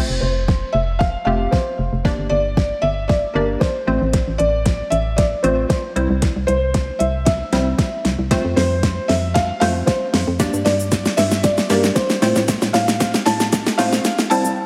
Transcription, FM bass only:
0.10 F1
0.22 F1
0.75 F1
1.27 F1
1.79 F1
1.93 F1
2.19 G1
2.31 G1
2.83 G1
3.35 G1
3.88 A1
4.01 A1
4.28 A1
4.40 A1
4.92 A1
5.44 A1
5.96 C2
6.10 C2
6.36 C2
6.48 C2
7.00 C2
7.53 C2
8.05 C2
8.19 C2
8.45 F2
8.57 F2
9.09 F2
9.61 F2
10.14 F2
10.27 F2
10.53 G2
10.66 G2
11.18 G2
11.70 G2
12.22 A2
12.36 A2
12.62 A2
12.74 A2
13.27 A2
13.79 A2
14.31 C2
14.45 C2

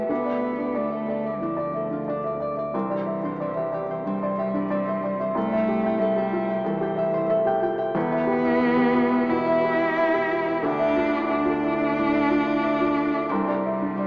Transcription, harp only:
Already playing: E4 G4 B4 E5
0.10 D4
0.26 A4
0.59 D5
0.76 D4
0.93 A4
1.10 A4
1.26 D5
1.43 D4
1.60 D5
1.76 A4
1.93 F4
2.09 D4
2.26 D5
2.42 D5
2.59 D5
2.75 C4
2.91 G4
3.25 C5
3.41 C4
3.57 G4
3.74 G4
3.91 C5
4.07 C4
4.23 C5
4.39 G4
4.55 E4
4.71 C4
4.88 C5
5.05 C5
5.21 C5
5.37 A4
5.54 E5
5.86 G5
6.01 A4
6.18 E5
6.34 E5
6.50 G5
6.66 A4
6.82 G5
6.99 E5
7.14 C5
7.30 A4
7.47 G5
7.63 G5
7.79 G5
7.95 E4
8.12 B4
8.45 E5
8.61 E4
8.78 B4
8.96 B4
9.13 E5
9.30 E4
9.47 E5
9.65 B4
9.82 G4
9.98 E4
10.15 E5
10.30 E5
10.48 E5
10.64 D4
10.82 A4
11.14 D5
11.31 D4
11.48 A4
11.64 A4
11.81 D5
11.97 D4
12.12 D5
12.29 A4
12.45 F4
12.62 D4
12.79 D5
12.95 D5
13.13 D5
13.29 C4
13.47 G4
13.97 C4

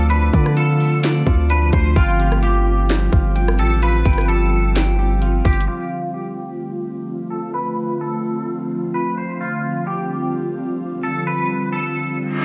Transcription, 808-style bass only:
Already playing: D2
0.33 D3
1.27 D2
1.73 D2
1.96 G1
3.13 G1
3.59 A1
4.05 G1
5.45 G1

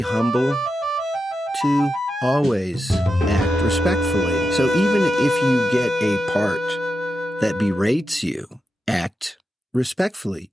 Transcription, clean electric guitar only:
3.21 F3 A3 D#4 G4
3.37 E3 D4 G#4 C#5

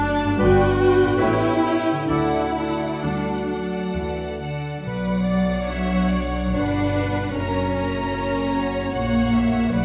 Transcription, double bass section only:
Already playing: F#1
0.41 G1
1.22 A1
2.09 D2
3.04 D2
3.95 D2
4.85 B1
6.55 G1
7.35 F#1
8.93 A#1
9.73 B1

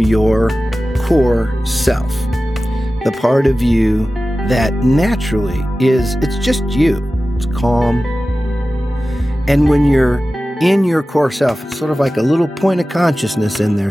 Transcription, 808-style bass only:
0.04 A1
0.95 A1
1.87 A1
2.33 A1
3.47 G1
3.70 G1
4.61 G1
5.53 G1
5.99 G1
7.13 A1
7.36 A1
8.28 A1
9.20 A1
9.65 A1

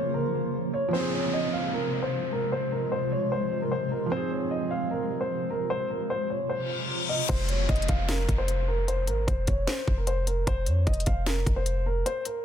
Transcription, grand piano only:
Already playing: C#5
0.14 A#4
0.73 C#5
0.93 C5
1.13 C#5
1.33 D#5
1.53 F5
1.73 A#4
2.03 C5
2.32 A#4
2.52 C5
2.72 A#4
2.92 C5
3.12 C#5
3.32 C5
3.62 A#4
3.72 C5
3.92 A#4
4.12 C5
4.31 C#5
4.51 D#5
4.71 F5
4.91 A#4
5.21 C5
5.50 A#4
5.70 C5
5.90 A#4
6.10 C5
6.30 C#5
6.49 C5
7.09 D#5
7.29 C5
7.49 C#5
7.69 D#5
7.89 F5
8.09 A#4
8.38 C5
8.68 A#4
8.88 C5
9.08 A#4
9.27 C5
9.47 C#5
9.67 C5
9.98 A#4
10.07 C5
10.27 A#4
10.47 C5
10.67 C#5
10.87 D#5
11.06 F5
11.27 A#4
11.56 C5
11.86 A#4
12.06 C5
12.26 A#4

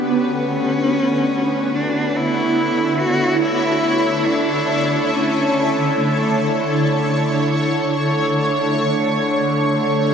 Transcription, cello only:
0.07 C#4
1.75 D4
2.17 E4
2.99 F#4
3.43 E4
4.26 D4
5.13 C#4
5.96 A3

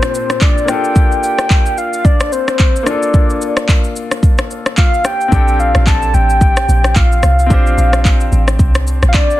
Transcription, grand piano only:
Already playing: A#2 C4 D4 G4 A4
0.65 A#3 D4
0.70 F4 A4
2.83 A#3 D4
2.88 F4 A4
5.28 C4 D4
5.33 G4 A4
7.46 C4 D4
7.51 G4 C5

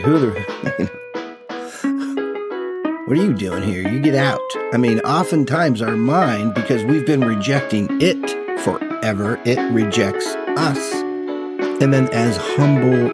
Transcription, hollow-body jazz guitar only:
0.04 A4
0.36 B4
0.66 C#5
0.82 B4
1.84 C#4
2.17 G#4
2.35 G#4
2.51 F#4
2.85 E4
3.85 D#4
4.04 D#4
4.20 C5
4.55 A4
4.88 G#4
5.88 G#4
6.22 D#5
6.56 C#5
6.73 A4
6.89 G#4
7.22 D#5
7.56 C#5
7.89 C#4
8.23 G#4
8.48 F#4
8.56 E4
8.81 D#4
8.91 E4
9.57 C#4 F#4
9.81 E4 G#4
9.92 F#4 A4
10.14 F#4 A4
10.25 E4 G#4
10.47 D4 F#4
10.58 C#4 E4
10.75 E4 G#4
10.91 D4 F#4
11.59 D4 F#4
11.81 E4 G#4
11.92 E4 A4
12.14 F#4 A4
12.23 E4 G#4
12.46 F#4 A4
12.59 E4 B4
12.76 F#4 A4
12.92 E4 G#4
13.01 F#4
13.06 E4 G#4

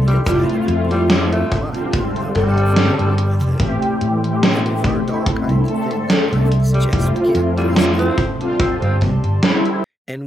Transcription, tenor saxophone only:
0.07 G3
0.26 G3
0.91 G3
1.09 G3
1.32 A3
2.35 G3
6.74 G3
6.93 G3
7.57 G3
7.76 G3
7.99 C4
8.60 C4
8.83 C4

